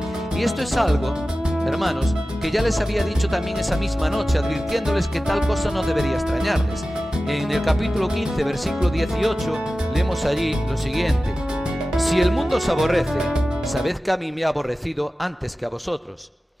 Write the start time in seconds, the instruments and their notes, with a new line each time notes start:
Already playing: upright bass D#2, nylon-string guitar F#2 F#3 A3 D#4, trombone A3
0.01 cavaquinho D#4 A4 B4 D#5, pandeiro
0.14 cavaquinho A4 B4 D#5, pandeiro, shaker
0.31 upright bass E2, nylon-string guitar E3 G#3 B3 E4, trombone G#3, cavaquinho G#4 B4 E5, pandeiro, shaker, surdo
0.45 nylon-string guitar G#3 B3 E4, cavaquinho B4 E5, pandeiro, shaker
0.58 trombone B3, muted cavaquinho stroke, pandeiro, shaker
0.71 upright bass B1, trombone C#4, cavaquinho B4 E5, pandeiro, shaker
0.87 upright bass B1, nylon-string guitar B2 G#3 B3 E4, cavaquinho G#4 B4 E5, pandeiro, shaker, surdo
1.02 trombone D4, cavaquinho B4 E5, pandeiro, shaker
1.15 nylon-string guitar G#3 B3 E4, pandeiro
1.28 upright bass E2, trombone E4, cavaquinho B4 E5, pandeiro, shaker
1.44 upright bass E2, nylon-string guitar E3, cavaquinho G#4 B4 E5, pandeiro, shaker, surdo
1.60 nylon-string guitar G#3 B3 E4, pandeiro, shaker
1.72 muted cavaquinho stroke, pandeiro
1.85 upright bass E2, cavaquinho B4 E5, pandeiro, shaker
2.01 upright bass B1, nylon-string guitar B2 G#3 B3 E4, pandeiro, shaker, surdo
2.15 cavaquinho B4 E5, pandeiro, shaker
2.28 nylon-string guitar G#3 B3 E4, cavaquinho G#4 B4 E5, pandeiro, shaker
2.41 cavaquinho B4 E5, pandeiro, shaker
2.58 upright bass A1, nylon-string guitar A2 A3 C#4 E4, cavaquinho A4 C#5 E5, pandeiro, shaker, surdo
2.72 cavaquinho C#5 E5, pandeiro, shaker
2.85 trombone A3, muted cavaquinho stroke, pandeiro, shaker
2.98 upright bass E2, nylon-string guitar A3 C#4 E4, cavaquinho C#5 E5, pandeiro, shaker
3.14 upright bass E2, nylon-string guitar E3, cavaquinho A4 C#5 E5, pandeiro, shaker, surdo
3.29 nylon-string guitar A3 C#4 E4, trombone A3, cavaquinho C#5 E5, pandeiro, shaker
3.42 pandeiro
3.54 upright bass A1, cavaquinho C#5 E5, pandeiro, shaker
3.71 upright bass A1, nylon-string guitar A2 A3 C#4 E4, trombone C#4, cavaquinho A4 C#5 E5, pandeiro, shaker, surdo
3.86 pandeiro, shaker
3.99 muted cavaquinho stroke, pandeiro, shaker, surdo
4.11 upright bass A1, nylon-string guitar A3 C#4 E4, cavaquinho C#5 E5, pandeiro, shaker
4.28 upright bass E2, nylon-string guitar E3, pandeiro, shaker, surdo
4.42 nylon-string guitar A3 C#4 E4, cavaquinho C#5 E5, pandeiro, shaker
4.55 cavaquinho A4 C#5 E5, pandeiro
4.68 cavaquinho C#5 E5, pandeiro, shaker
4.85 upright bass D2, nylon-string guitar D3 F#3 A3 E4, trombone D4, cavaquinho F#4 A4 D5 E5, pandeiro, shaker, surdo
4.99 cavaquinho A4 D5 E5, pandeiro, shaker
5.12 trombone C#4, muted cavaquinho stroke, pandeiro, shaker
5.25 upright bass A1, nylon-string guitar F#3 A3 E4, trombone D4, cavaquinho A4 D5 E5, pandeiro, shaker
5.41 upright bass A1, nylon-string guitar A2, cavaquinho F#4 A4 D5 E5, pandeiro, shaker, surdo
5.56 nylon-string guitar F#3 A3 E4, cavaquinho A4 D5 E5, pandeiro, shaker
5.69 trombone E4, pandeiro, shaker
5.81 upright bass D2, cavaquinho A4 D5 E5, pandeiro, shaker
5.97 upright bass D2, nylon-string guitar D3 F#3 A3 E4, cavaquinho F#4 A4 D5 E5, pandeiro, shaker, surdo
6.14 pandeiro, shaker
6.25 muted cavaquinho stroke, pandeiro, shaker, surdo
6.38 upright bass D2, nylon-string guitar F#3 A3 E4, cavaquinho A4 D5 E5, pandeiro, shaker
6.56 upright bass D#2, nylon-string guitar A2, pandeiro, shaker, surdo
6.69 nylon-string guitar F#3 A3 E4, cavaquinho A4 D5 E5, pandeiro, shaker
6.82 cavaquinho F#4 A4 D5 E5, pandeiro
6.95 cavaquinho A4 D5 E5, pandeiro, shaker
7.12 upright bass E2, nylon-string guitar E3 G#3 B3 F#4, cavaquinho F#4 G#4 B4 E5, pandeiro, shaker, surdo
7.27 cavaquinho G#4 B4 E5, pandeiro, shaker
7.39 trombone G#3, muted cavaquinho stroke, pandeiro
7.53 upright bass B1, nylon-string guitar G#3 B3 F#4, cavaquinho G#4 B4 E5, pandeiro, shaker
7.68 upright bass B1, nylon-string guitar B2, cavaquinho F#4 G#4 B4 E5, pandeiro, shaker, surdo
7.83 nylon-string guitar G#3 B3 F#4, trombone G#3, cavaquinho G#4 B4 E5, pandeiro, shaker
7.96 pandeiro, shaker
8.09 upright bass E2, cavaquinho G#4 B4 E5, pandeiro, shaker
8.25 upright bass E2, nylon-string guitar E3 G#3 B3 F#4, trombone B3, cavaquinho F#4 G#4 B4 E5, pandeiro, shaker, surdo
8.41 trombone C#4, pandeiro, shaker
8.53 trombone B3, muted cavaquinho stroke, pandeiro
8.66 upright bass E2, nylon-string guitar G#3 B3 F#4, trombone C#4, cavaquinho G#4 B4 E5, pandeiro, shaker
8.82 upright bass B1, nylon-string guitar B2, pandeiro, shaker, surdo
8.97 nylon-string guitar G#3 B3 F#4, cavaquinho G#4 B4 E5, pandeiro, shaker
9.09 trombone A3, cavaquinho F#4 G#4 B4 E5, pandeiro, shaker
9.23 cavaquinho G#4 B4 E5, pandeiro, shaker
9.39 upright bass A1, nylon-string guitar A2 E3 B3 C#4, cavaquinho A4 B4 C#5 A5, pandeiro, shaker, surdo
9.54 cavaquinho B4 C#5 A5, pandeiro, shaker
9.66 nylon-string guitar E3 B3 C#4, muted cavaquinho stroke, pandeiro
9.79 upright bass E2, cavaquinho B4 C#5 A5, pandeiro, shaker
9.95 upright bass E2, nylon-string guitar E3 B3 C#4, cavaquinho A4 B4 C#5 A5, pandeiro, shaker, surdo
10.11 cavaquinho B4 C#5 A5, pandeiro, shaker
10.24 pandeiro
10.36 upright bass A1, cavaquinho B4 C#5 A5, pandeiro, shaker
10.52 upright bass A1, nylon-string guitar A2 E3 B3 C#4, cavaquinho A4 B4 C#5 A5, pandeiro, shaker, surdo
10.67 pandeiro, shaker
10.80 muted cavaquinho stroke, pandeiro, shaker
10.93 upright bass A1, nylon-string guitar E3 B3 C#4, cavaquinho B4 C#5 A5, pandeiro, shaker
11.09 upright bass G1, nylon-string guitar E3, trombone B3, pandeiro, shaker, surdo
11.23 trombone C#4, cavaquinho B4 C#5 A5, pandeiro, shaker
11.36 trombone C#4, cavaquinho A4 B4 C#5 A5, pandeiro
11.49 nylon-string guitar A3 C#4 G#4, cavaquinho B4 C#5 A5, pandeiro, shaker
11.66 upright bass F#1, nylon-string guitar F#3, cavaquinho G#4 C#5 F#5 A5, pandeiro, shaker, surdo
11.81 pandeiro, tamborim, shaker
11.93 trombone E4, cavaquinho G#4 C#5 F#5 A5, pandeiro, tamborim, surdo
12.06 nylon-string guitar A3 C#4 G#4, cavaquinho G#4 C#5 F#5 A5, pandeiro, shaker
12.22 upright bass D#2, nylon-string guitar C#3, pandeiro, tamborim, shaker, surdo
12.37 nylon-string guitar A3 C#4 G#4, cavaquinho C#5 F#5 A5, pandeiro, shaker
12.50 trombone F#4, cavaquinho G#4 C#5 F#5 A5, pandeiro
12.63 nylon-string guitar B3 E4 G#4, cavaquinho C#5 F#5 A5, pandeiro, shaker
12.79 upright bass E1, nylon-string guitar E3, cavaquinho E4 G#4 B4 E5, trombone E4, pandeiro, tamborim, shaker, surdo
12.94 trombone E4, pandeiro, shaker
13.07 trombone D4, cavaquinho E4 G#4 B4 E5, pandeiro, shaker
13.20 nylon-string guitar B3 E4 G#4, cavaquinho E4 G#4 B4 E5, pandeiro, tamborim, shaker
13.36 upright bass A1, nylon-string guitar B2, pandeiro, tamborim, shaker, surdo
13.50 cavaquinho G#4 B4 E5, pandeiro, shaker
13.63 nylon-string guitar B3 E4 G#4, trombone C#4, pandeiro, tamborim
13.76 cavaquinho G#4 B4 E5, pandeiro, tamborim, shaker